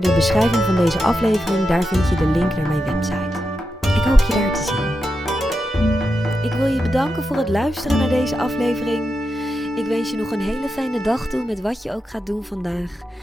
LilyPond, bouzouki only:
\new Staff \with { instrumentName = "Bouzouki" } { \time 4/4 \key d \major \tempo 4 = 120 cis''8. b'16 a'8. b'16 a'8. g'16 a'8. a'16 | g'2.~ g'8 r8 | d''8. b'16 a'8. b'8. a'8 b'16 cis''16 d''8~ | d''2. r4 |
d''1~ | d''1 | }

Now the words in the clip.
de beschrijving van deze aflevering, daar vind je de link naar mijn website. Ik hoop je daar te zien. Ik wil je bedanken voor het luisteren naar deze aflevering. Ik wens je nog een hele fijne dag toe met wat je ook gaat doen vandaag.